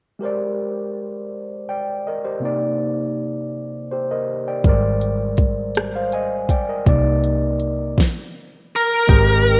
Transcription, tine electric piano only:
0.19 2.38 G#3 soft
0.19 1.66 G4 soft
0.19 1.66 A#4 soft
0.23 1.67 C5 soft
0.23 1.68 D5 medium
1.69 2.04 D5 soft
1.69 2.04 G5 medium
2.07 2.24 A#4 soft
2.07 2.24 D#5 soft
2.25 2.60 G4 soft
2.25 2.59 C5 soft
2.40 4.59 C3 medium
2.40 4.60 A#3 medium
2.44 4.61 D#4 soft
2.44 3.53 D5 medium
3.91 4.09 G4 soft
3.91 4.09 C5 soft
4.11 4.45 A#4 soft
4.11 4.45 D#5 soft
4.48 4.68 D5 soft
4.48 4.82 G5 soft
4.64 6.83 G3 soft
4.64 6.82 G#3 medium
4.64 5.75 A#4 medium
4.64 5.75 C5 soft
4.69 5.76 D5 medium
5.96 6.13 C5 soft
5.96 6.12 F5 soft
6.13 6.49 D#5 soft
6.13 6.48 G#5 medium
6.50 6.68 D5 soft
6.50 6.68 G5 medium
6.69 7.04 A#4 soft
6.69 7.04 D#5 soft
6.85 7.97 C3 medium
6.85 7.98 A#3 medium
6.85 7.98 D#4 medium
6.85 7.99 D5 medium
9.07 9.60 G#3 medium
9.07 9.60 G4 medium
9.07 9.60 A#4 medium
9.12 9.60 C5 medium

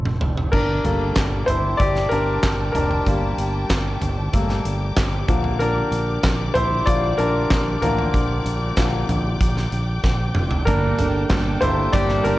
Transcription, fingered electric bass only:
0.00 0.16 F1 medium
0.21 0.47 F1 medium
0.53 0.79 G1 medium
0.85 1.11 G1 medium
1.16 1.42 G1 medium
1.48 1.74 G1 medium
1.80 2.06 G1 medium
2.11 2.38 G1 medium
2.43 2.69 G1 medium
2.74 3.01 F1 medium
3.07 3.33 G1 medium
3.38 3.64 G1 medium
3.70 3.96 G1 medium
4.02 4.28 G1 medium
4.33 4.59 G1 medium
4.65 4.91 G1 medium
4.97 5.23 G1 medium
5.29 5.81 A#1 medium
5.91 6.18 A#1 medium
6.24 6.50 A#1 medium
6.55 6.81 A#1 medium
6.87 7.13 A#1 medium
7.19 7.45 A#1 medium
7.51 7.77 A#1 medium
7.82 8.08 A1 medium
8.14 8.40 A#1 medium
8.46 8.71 A#1 medium
8.77 9.03 A#1 medium
9.09 9.35 A#1 medium
9.40 9.66 A#1 medium
9.72 9.98 A#1 medium
10.04 10.30 A#1 medium
10.35 10.61 F1 medium
10.67 10.93 G1 medium
10.99 11.25 G1 medium
11.30 11.56 G1 medium
11.62 11.88 G1 medium
11.93 12.19 G1 medium
12.25 12.38 G1 medium

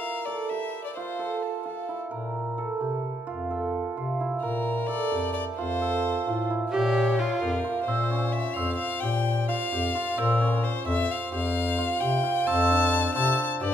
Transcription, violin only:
0.00 0.27 F5 medium
0.26 0.51 D5 medium
0.50 0.84 E5 medium
0.85 0.95 D5 medium
0.97 1.44 C5 medium
1.43 1.66 A4 medium
1.67 1.98 A4 medium
4.41 4.88 A#4 medium
4.87 5.33 D5 medium
5.33 5.44 D5 medium
5.57 6.45 C5 medium
6.72 7.42 C#5 medium
7.40 7.84 A#4 medium
7.85 8.34 C5 medium
8.32 8.55 E5 medium
8.54 8.76 F5 medium
8.76 9.02 F5 medium
9.01 9.48 G5 medium
9.49 10.20 F5 medium
10.18 10.65 A#4 medium
10.64 10.87 C5 medium
10.88 11.13 E5 medium
11.11 11.33 F5 medium
11.35 12.02 F5 medium
12.00 12.49 G5 medium
12.47 13.15 A5 loud
13.16 13.48 A5 loud
13.61 13.73 D5 loud

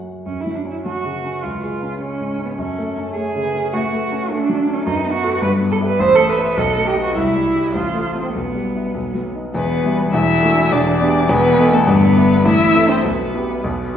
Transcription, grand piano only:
0.00 0.26 F#2 soft
0.00 0.22 F#3 soft
0.00 0.23 C#4 soft
0.00 0.23 A4 soft
0.26 1.39 F#2 soft
0.46 0.77 F#3 soft
0.65 0.96 C#4 soft
0.85 1.16 F#3 soft
1.05 1.36 C#3 soft
1.25 1.44 C#4 soft
1.44 2.55 C#2 soft
1.63 1.94 G#3 soft
1.83 2.13 C#4 soft
2.01 2.32 G#3 soft
2.21 2.51 G#2 soft
2.40 2.59 C#4 soft
2.59 3.70 F#2 soft
2.79 3.09 A3 soft
2.98 3.28 C#4 soft
3.16 3.47 A3 soft
3.36 3.66 C#3 soft
3.55 3.73 C#4 soft
3.74 4.83 A2 medium
3.93 4.23 A3 soft
4.12 4.42 C#4 soft
4.31 4.61 A3 medium
4.49 4.79 F#3 medium
4.68 4.86 C#4 soft
4.86 5.41 F#2 medium
5.05 5.35 B3 medium
5.24 5.40 F#4 medium
5.24 5.41 A4 medium
5.42 5.98 G2 medium
5.61 5.92 B3 medium
5.80 5.98 E4 soft
5.80 5.98 G4 medium
5.99 6.56 A1 medium
6.18 6.50 A3 medium
6.38 6.55 E4 medium
6.38 6.56 C5 medium
6.57 7.14 B1 medium
6.77 7.08 A3 medium
6.96 7.14 D#4 soft
6.96 7.14 B4 soft
7.16 7.73 C2 medium
7.36 7.67 G3 medium
7.55 7.73 E4 soft
7.55 7.73 G4 soft
7.75 8.33 A1 medium
7.94 8.27 A3 soft
8.15 8.33 C4 soft
8.15 8.34 F4 soft
8.35 8.93 B1 soft
8.55 8.87 G3 soft
8.75 8.93 B3 soft
8.75 8.93 E4 soft
8.95 9.53 B1 soft
9.14 9.47 F#3 soft
9.35 9.53 B3 soft
9.35 9.53 D#4 soft
9.54 9.83 E1 medium
9.54 9.83 E2 medium
9.84 10.11 G3 medium
9.84 10.11 B3 medium
9.84 10.11 E4 medium
10.13 10.42 E1 medium
10.13 10.42 E2 medium
10.43 10.69 A3 medium
10.43 10.69 D4 medium
10.43 10.69 F#4 medium
10.71 10.99 E1 medium
10.71 10.99 E2 medium
11.01 11.27 B3 medium
11.01 11.27 D4 medium
11.01 11.27 G4 medium
11.29 11.57 E1 medium
11.29 11.57 E2 medium
11.58 11.84 B3 medium
11.58 11.84 D#4 medium
11.58 11.85 A4 medium
11.87 12.15 G1 medium
11.87 12.15 G2 medium
12.16 12.42 B3 medium
12.16 12.42 E4 medium
12.16 12.43 B4 medium
12.45 12.74 A1 medium
12.45 12.74 A2 medium
12.75 13.02 C4 soft
12.75 13.02 E4 medium
12.75 13.02 A4 medium
13.04 13.33 B1 medium
13.04 13.33 B2 medium
13.34 13.61 B3 soft
13.34 13.61 E4 soft
13.34 13.62 G4 medium
13.64 13.93 B1 medium
13.64 13.93 B2 medium

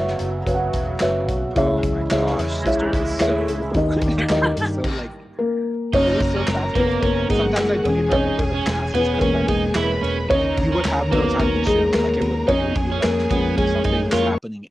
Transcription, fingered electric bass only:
0.00 0.15 F#1 medium
0.20 0.42 F#1 medium
0.47 0.69 F#1 loud
0.74 0.96 E1 medium
1.02 1.29 F#1 medium
1.29 1.51 B1 medium
1.56 1.79 C#2 medium
1.83 2.06 C#2 medium
2.12 2.34 C#2 loud
2.38 2.66 E2 medium
2.66 2.88 C#2 loud
2.94 3.16 C#2 medium
3.20 3.48 D#2 medium
3.48 3.70 C#2 medium
3.75 3.97 D#2 loud
4.02 4.25 D#2 medium
4.30 4.52 D#2 medium
4.57 4.79 G2 medium
5.93 6.16 F#1 medium
6.20 6.43 F#1 medium
6.48 6.70 F#1 loud
6.75 6.98 F#1 medium
7.02 7.25 F#1 loud
7.30 7.58 G#1 medium
7.58 7.80 F#1 loud
7.85 8.29 E1 loud
8.39 8.62 E1 loud
8.67 8.89 E1 loud
8.94 9.16 E1 loud
9.21 9.44 E1 loud
9.48 9.71 E1 medium
9.75 9.98 E1 loud
10.02 10.25 E1 loud
10.31 10.53 D#2 loud
10.58 10.80 D#2 loud
10.85 11.07 D#2 loud
11.13 11.35 D#2 medium
11.39 11.62 D#2 loud
11.67 11.89 E2 medium
11.94 12.17 D#2 medium
12.21 12.44 D#2 medium
12.49 12.71 F2 medium
12.76 12.99 F2 loud
13.04 13.26 F2 loud
13.31 13.53 F2 medium
13.58 13.81 F2 loud
13.85 14.08 F#2 medium
14.13 14.36 F2 loud

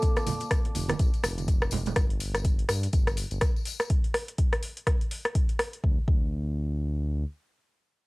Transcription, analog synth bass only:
0.75 0.94 F1 loud
1.00 1.10 A#1 loud
1.23 1.92 F1 loud
1.96 2.64 G1 loud
2.69 2.87 G2 medium
2.93 3.25 G1 medium
3.31 3.39 G1 loud
5.84 5.98 D2 loud
6.08 7.25 D2 loud

